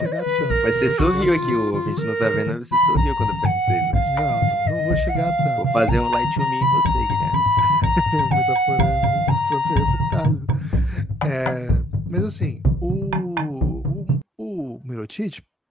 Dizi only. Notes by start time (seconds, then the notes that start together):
0.05 B4
0.12 D#5
0.19 B4
0.50 A#4
0.98 F#4
1.22 F4
1.73 F4
1.98 A#4
2.71 B5
2.97 A#5
3.45 F#5
3.94 F5
4.67 D#5
5.09 F#5
5.16 F5
5.65 F5
5.88 A#5
6.38 A#5
6.62 B5
6.85 A#5
7.34 B5
7.82 A#5
8.31 F#5
8.80 F5
9.29 A#5